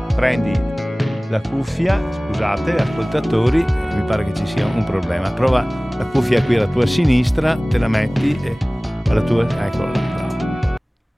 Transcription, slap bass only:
0.00 0.68 A1 medium
0.78 1.35 A2 medium
1.45 1.61 A1 medium
1.67 1.84 E1 medium
1.89 2.47 D2 medium
2.57 2.73 D2 medium
2.79 3.37 A1 medium
3.46 4.26 D2 medium
4.36 4.94 A1 medium
5.03 5.20 D2 medium
5.25 5.42 A1 loud
5.47 6.06 B1 loud
6.15 6.31 B1 medium
6.37 6.95 F#1 medium
7.04 7.85 B1 medium
7.94 8.52 F#1 medium
8.61 8.78 B1 loud
8.84 9.00 A1 medium
9.06 9.64 E1 medium
9.73 9.90 E1 medium
9.95 10.53 B1 medium
10.63 10.78 E1 medium

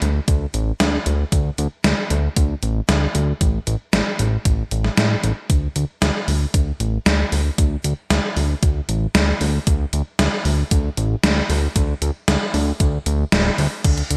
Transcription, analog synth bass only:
0.02 0.20 D2 medium
0.28 0.46 D2 medium
0.54 0.72 A1 medium
0.80 0.98 D2 medium
1.06 1.24 D2 medium
1.32 1.51 D2 medium
1.58 1.68 D2 loud
1.84 1.94 D2 medium
2.10 2.29 D2 medium
2.37 2.55 D2 medium
2.63 2.81 A1 medium
2.89 3.07 D2 medium
3.15 3.33 D2 medium
3.41 3.59 A1 loud
3.67 3.76 A1 medium
3.93 4.02 A1 medium
4.19 4.38 A1 medium
4.45 4.64 A1 medium
4.72 4.90 A1 medium
4.98 5.16 A2 loud
5.24 5.33 A1 medium
5.50 5.68 D2 loud
5.76 5.85 D2 medium
6.02 6.11 D2 medium
6.28 6.46 D2 medium
6.54 6.72 D2 medium
6.80 6.98 A1 medium
7.06 7.24 D2 medium
7.32 7.51 D2 medium
7.58 7.77 D2 loud
7.84 7.94 D2 medium
8.11 8.20 D2 medium
8.37 8.55 D2 medium
8.63 8.81 D2 medium
8.89 9.07 A1 medium
9.15 9.33 D2 medium
9.41 9.59 D2 medium
9.67 9.85 D2 medium
9.93 10.02 D2 medium
10.19 10.28 D2 medium
10.45 10.64 D2 medium
10.71 10.90 D2 medium
10.97 11.16 A1 medium
11.24 11.42 D2 medium
11.50 11.68 D2 medium
11.76 11.94 D2 loud
12.02 12.11 D2 medium
12.28 12.37 D2 medium
12.54 12.72 D2 medium
12.80 12.98 D2 medium
13.06 13.24 D2 medium
13.32 13.50 D1 medium
13.58 13.67 D2 medium
13.85 14.03 D2 loud
14.11 14.16 D2 loud

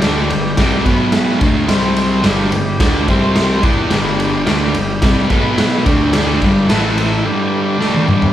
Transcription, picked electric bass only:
0.02 0.28 D2 medium
0.30 0.56 G1 medium
0.58 0.84 C2 loud
0.85 1.37 B1 medium
1.41 1.67 D2 medium
1.69 2.21 C2 medium
2.24 2.50 G1 medium
2.52 2.78 G1 medium
2.80 3.06 D2 loud
3.08 3.60 C2 medium
3.63 3.89 E2 medium
3.92 4.43 G1 medium
4.47 4.73 D2 medium
4.74 5.00 G1 medium
5.02 5.28 C2 loud
5.30 5.82 B1 medium
5.86 6.12 D2 medium
6.13 6.39 D2 medium
6.41 6.67 G1 medium
6.68 7.20 A1 loud

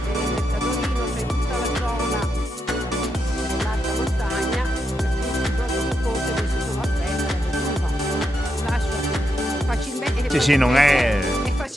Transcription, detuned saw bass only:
0.00 0.12 B1 loud
0.15 0.35 B1 loud
0.38 0.58 B1 loud
0.61 0.93 B1 medium
0.95 1.28 B1 loud
1.30 1.62 B1 loud
1.65 1.97 B1 loud
1.99 2.20 B1 loud
2.22 2.40 B1 loud
2.68 2.89 B1 medium
2.92 3.12 B1 loud
3.15 3.47 C2 loud
3.49 3.81 C2 loud
3.84 4.05 C2 loud
4.07 4.28 C2 loud
4.30 4.62 C2 medium
4.65 4.97 C2 loud
4.99 5.32 C2 loud
5.34 5.66 C2 loud
5.68 5.89 C2 loud
5.91 6.12 C2 loud
6.15 6.47 C2 loud
6.49 6.82 C2 loud
6.84 7.16 D2 loud
7.18 7.51 D2 loud
7.53 7.74 D2 loud
7.76 7.97 D2 loud
7.99 8.32 D2 loud
8.34 8.66 D2 loud
8.68 9.01 D2 loud
9.03 9.35 D2 loud
9.38 9.58 D2 loud
9.61 9.79 D2 loud
10.07 10.28 D2 loud
10.30 10.51 D2 loud
10.53 10.85 G1 loud
10.88 11.20 G1 loud
11.22 11.43 G1 loud
11.45 11.66 G1 loud

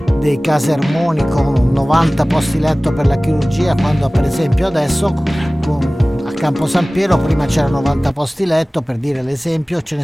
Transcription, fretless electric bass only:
1.20 1.31 A#1 medium
1.56 1.80 A#1 medium
1.93 2.94 A#1 loud
3.04 4.05 G#1 loud
4.15 4.27 D#2 loud
4.90 5.90 D#2 loud
7.11 7.24 A#1 medium
7.49 7.73 A#1 medium
7.85 8.11 F1 medium

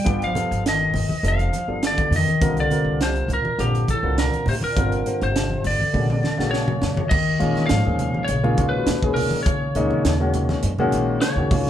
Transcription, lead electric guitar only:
0.00 0.23 G5 medium
0.24 0.63 F5 loud
0.69 1.27 D#5 medium
1.28 1.86 F5 medium
1.87 2.15 D5 medium
2.16 2.56 D#5 medium
2.60 2.99 D5 medium
3.03 3.32 C5 medium
3.33 3.62 A#4 medium
3.60 3.90 G4 medium
3.90 4.19 A4 medium
4.19 4.48 A#4 medium
4.49 4.54 C5 medium
4.64 5.23 A#4 medium
5.23 5.67 C5 medium
5.67 6.79 D5 medium
6.51 7.12 C#5 medium
7.09 7.66 D#5 medium
7.66 8.23 F5 medium
8.24 8.68 C#5 medium
8.69 9.13 B4 medium
9.14 9.42 A#4 medium
9.43 10.58 C#5 medium
11.22 11.70 C#5 medium

